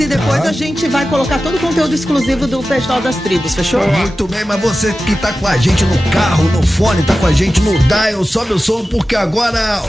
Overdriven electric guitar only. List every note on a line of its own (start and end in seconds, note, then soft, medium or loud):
0.20 0.29 F3 medium
0.77 1.13 A3 medium
1.13 1.23 E4 medium
1.24 1.36 F3 medium
1.37 1.46 C4 medium
1.47 1.59 C4 loud
1.71 1.83 F3 medium
2.08 2.17 F3 medium
2.65 3.00 A3 medium
3.01 3.10 E4 medium
3.11 3.23 F3 medium
3.25 3.34 C4 medium
3.35 3.47 C4 loud
3.59 3.70 F3 medium
3.96 4.04 F3 medium
4.52 4.88 A3 medium
4.89 4.98 E4 medium
4.99 5.11 F3 medium
5.13 5.22 C4 medium
5.23 5.34 C4 loud
5.46 5.58 F3 medium
5.69 5.92 F3 medium
5.93 6.28 C4 medium
6.30 6.38 F4 medium
6.40 6.52 A3 medium
6.86 6.98 F3 medium
7.00 7.09 C4 medium
7.23 7.32 E4 medium
7.57 7.79 F3 medium
7.80 8.03 C4 medium